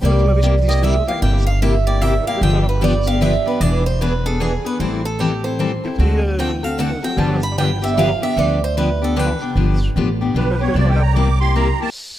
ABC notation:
X:1
M:3/4
L:1/16
Q:"Swing" 1/4=151
K:Gmix
V:1 name="Accordion"
z12 | z12 | z12 | z12 |
z12 | z12 | z12 | z12 |
z8 B2 ^c2 | (3d2 g2 _b2 d'2 c'2 b2 a2 |]
V:2 name="Steel-string acoustic guitar"
d4 z2 _e2 =e2 f2 | g2 f2 e2 d2 e2 f2 | g2 B2 d2 f2 e2 B2 | d2 c2 B2 A2 ^G2 B2 |
c2 A2 G2 c6 | z4 g2 f2 ^f2 g2 | a2 b2 g2 e2 f2 e2 | d2 c2 B2 A2 B3 z |
z12 | z12 |]
V:3 name="Steel-string acoustic guitar"
[C,G,_B,EG]2 z2 [C,G,B,EG]2 [B,EG]2 [C,G,B,EG]2 [B,EG]2 | [C,G,_B,EG]2 z2 [C,G,B,EG]2 [B,EG]2 [C,G,B,EG]2 [B,EG]2 | [D,F,B,DG]2 z2 [D,F,B,DG]2 [B,DG]2 [D,F,B,DG]2 [B,DG]2 | [E,B,D^G]2 z2 [E,B,DG]2 [B,DG]2 [E,B,DG]2 [B,DG]2 |
[E,G,CEA]2 z2 [E,G,CEA]2 [CEA]2 [E,G,CEA]2 [CEA]2 | [D,A,C^FA]2 z2 [D,A,CFA]2 [CFA]2 [D,A,CFA]2 [CFA]2 | [D,F,B,DG]2 z2 [D,F,B,DG]2 [B,DG]2 [D,F,B,DG]2 [B,DG]2 | [D,F,B,DG]2 z2 [D,F,B,DG]2 [B,DG]2 [D,F,B,DG]2 [B,DG]2 |
[D,F,B,DG]2 z2 [D,F,B,DG]2 [B,DG]2 [D,F,B,DG]2 [B,DG]2 | [C,G,_B,EG]2 z2 [C,G,B,EG]2 [B,EG]2 [C,G,B,EG]2 [B,EG]2 |]
V:4 name="Steel-string acoustic guitar"
[C,G,_B,EG]2 z2 [C,G,B,EG]2 z2 [C,G,B,EG]2 z2 | [C,G,_B,EG]2 z2 [C,G,B,EG]2 z2 [C,G,B,EG]2 z2 | [D,F,B,DG]2 z2 [D,F,B,DG]2 z2 [D,F,B,DG]2 z2 | [E,B,D^GB]2 z2 [E,B,DGB]2 z2 [E,B,DGB]2 z2 |
[E,G,CEA]2 z2 [E,G,CEA]2 z2 [E,G,CEA]2 z2 | [D,A,C^FA]2 z2 [D,A,CFA]2 z2 [D,A,CFA]2 z2 | [D,F,B,DG]2 z2 [D,F,B,DG]2 z2 [D,F,B,DG]2 z2 | [D,F,B,DG]2 z2 [D,F,B,DG]2 z2 [D,F,B,DG]2 z2 |
z12 | z12 |]
V:5 name="Upright bass" clef=bass
C,,12 | G,,,12 | G,,,12 | E,,,12 |
A,,,12 | D,,12 | G,,,12 | D,,12 |
G,,,4 A,,,4 B,,,4 | C,,12 |]